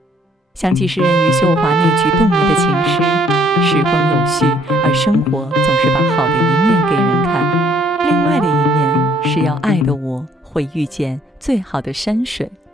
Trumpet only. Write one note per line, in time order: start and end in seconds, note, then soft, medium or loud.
1.00 1.53 C5 loud
1.56 2.24 A4 loud
2.31 2.75 G4 medium
2.74 2.99 F4 medium
3.00 3.25 F4 medium
3.28 3.80 G4 medium
3.84 4.37 F4 medium
4.41 4.54 A4 medium
4.69 5.10 C5 medium
5.53 6.11 C5 loud
6.10 6.85 A4 loud
6.84 7.27 G4 medium
7.25 7.98 F4 medium
7.99 8.42 F4 medium
8.40 9.54 A4 medium